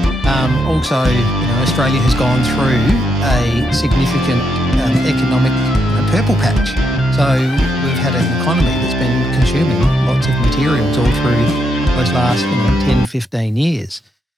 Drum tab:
CC |x---x---x---x---|x---x---x---x---|x---x---x---x---|x---x---x-------|
SD |--------o--o----|--------o--o----|--------o-------|--------o---o---|
T2 |----------------|----------------|----------------|--------------o-|
FT |----------------|----------------|----------------|---------------o|
BD |oo---o----o---o-|o--o---o----o---|oo---o----o---o-|o--o--o---o-----|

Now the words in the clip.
Um, also, you know, Australia has gone through a significant um, economic, you know, purple patch so we've had an economy that's been consuming lots of materials all through those last, you know, 10, 15 years.